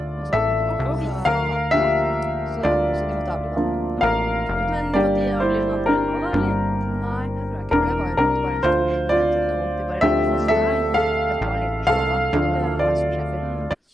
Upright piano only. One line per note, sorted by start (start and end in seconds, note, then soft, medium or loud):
0.00 1.28 F4 medium
0.00 1.28 D5 loud
0.33 1.23 A4 medium
0.33 1.28 E5 loud
1.25 1.70 A#4 medium
1.25 1.73 F5 loud
1.71 3.07 F3 medium
1.71 3.07 A#3 soft
1.71 3.07 D4 medium
1.71 2.61 G4 medium
1.71 2.60 E5 loud
2.63 3.53 F4 medium
2.63 3.52 D5 medium
3.56 3.99 F3 medium
3.56 3.99 A#3 soft
3.56 3.99 D4 medium
4.01 4.92 A#4 medium
4.01 4.90 F5 loud
4.94 5.56 G3 medium
4.94 5.57 A#3 soft
4.94 5.57 D4 medium
4.94 5.39 G4 medium
4.94 5.42 D5 medium
5.40 5.85 E4 medium
5.40 5.88 C5 medium
5.86 6.33 D4 medium
5.86 7.70 A#4 medium
6.34 6.76 G3 medium
6.34 6.76 A#3 soft
6.34 6.76 D4 medium
7.71 8.16 D4 medium
7.71 8.16 A#4 medium
8.17 8.62 D4 medium
8.17 8.66 A#4 loud
8.63 9.08 F4 medium
8.63 9.07 C5 loud
9.09 9.99 F4 medium
9.09 10.05 D5 loud
10.01 12.32 F3 medium
10.01 12.32 A3 medium
10.01 12.33 D4 medium
10.01 10.46 G4 medium
10.01 10.47 E5 loud
10.48 10.93 A4 medium
10.48 10.96 E5 loud
10.94 11.84 A4 medium
10.94 11.85 F5 loud
11.87 12.77 A4 medium
11.87 12.82 F5 loud
12.34 13.75 F3 medium
12.34 13.75 A3 medium
12.34 13.75 D4 medium
12.79 13.69 F4 medium
12.79 13.69 D5 medium
13.71 13.75 D5 loud